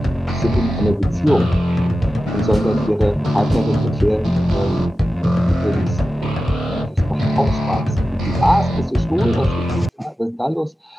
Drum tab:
SD |----------------|----o-------o---|----------------|----------------|
T2 |----------o----o|--------------oo|----------o----o|----------o----o|
FT |o--o----o--o--o-|oo-o----o-oo--o-|o--o----o--o--o-|o--o----o--o--o-|
BD |o---o---o---o---|o---o---o---o---|o---o---o---o---|o---o---o---o---|

SD |----------------|
T2 |----------o----o|
FT |o--o----o--o--o-|
BD |o---o---o---o---|